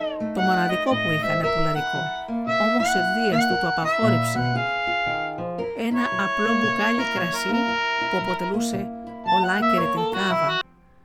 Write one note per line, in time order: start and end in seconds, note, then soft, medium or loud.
0.00 0.35 F#3 medium
0.00 0.70 D#4 medium
0.00 1.41 A4 medium
0.00 0.15 F#5 medium
0.20 1.43 A3 medium
0.37 0.87 F#2 medium
0.37 0.72 F#5 loud
0.70 1.40 D#4 medium
0.70 0.85 D#5 medium
0.86 0.92 D5 medium
0.90 1.23 A2 medium
0.90 1.24 D#5 medium
1.23 1.42 G#2 medium
1.23 1.42 E5 medium
1.42 1.90 F#2 medium
1.42 3.49 A#4 medium
1.42 1.72 E5 medium
1.75 2.79 E4 medium
1.75 2.23 F#5 medium
1.95 2.43 F#3 medium
2.28 3.30 A#3 medium
2.47 2.95 C#3 medium
2.47 2.77 E5 loud
2.79 3.48 E4 medium
2.79 3.27 F#5 loud
2.98 3.46 F#3 medium
3.31 3.48 A#3 medium
3.31 3.80 F#5 loud
3.50 3.98 F#2 medium
3.50 4.52 A#4 medium
3.82 4.52 E4 medium
3.82 4.39 E5 medium
4.02 4.35 A#2 medium
4.35 4.54 B2 medium
4.35 4.58 F#5 medium
4.55 5.03 C#3 medium
4.55 5.57 G#4 medium
4.55 5.40 F5 medium
4.87 5.57 F4 medium
5.06 5.39 D#3 medium
5.38 5.58 F3 medium
5.58 6.07 F#2 medium
5.58 7.71 A#4 medium
5.91 6.97 E4 medium
5.91 7.01 C#5 loud
6.12 6.60 F#3 medium
6.45 7.49 A#3 medium
6.63 7.12 C#3 medium
6.98 7.68 E4 medium
6.98 7.20 A#4 medium
7.16 7.64 F#3 medium
7.16 7.38 C#5 medium
7.36 7.51 A#4 medium
7.49 7.71 A#3 medium
7.53 8.53 A#4 loud
7.67 8.16 F#2 medium
7.67 8.01 E4 medium
8.01 9.06 E4 medium
8.21 8.69 F#3 medium
8.54 9.58 A#3 medium
8.73 9.21 C#3 medium
9.07 9.81 E4 medium
9.26 9.74 F#3 medium
9.26 9.45 A5 loud
9.44 9.60 F#5 medium
9.59 10.15 A#3 medium
9.59 9.81 E5 medium
9.78 10.26 F#2 medium
9.78 10.61 A#4 medium
9.78 9.95 C#5 medium
9.96 10.16 A4 medium
10.12 10.61 E4 medium
10.12 10.33 F#4 medium
10.31 10.61 F#3 medium
10.31 10.51 E4 medium
10.49 10.61 F#4 loud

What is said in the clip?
το μοναδικό που είχανε πουλαρικό, όμως ο Δίας του το απαγόρυψε. Ένα απλό μπουκάλι κρασί που αποτελούσε ολάκερη την κάβα